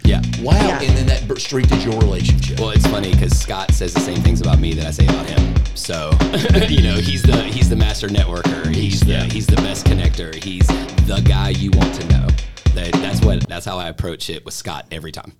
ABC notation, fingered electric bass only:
X:1
M:4/4
L:1/16
Q:"Swing 16ths" 1/4=107
K:Gdor
V:1 name="Fingered electric bass" clef=bass
B,,,3 A,,, z2 G,,, z6 z A,,, B,,, | C,,3 B,,, z2 C,, z6 B,,, B,,, C,, | D,,3 C,, z2 A,,, z6 z F,, _E,, | F,,3 _E,, z2 F,, z6 E,, G,,, A,,, |
B,,,3 A,,, z2 G,,, z6 z A,,, B,,, | C,,3 B,,, z2 C,, z6 B,,, B,,, C,, |]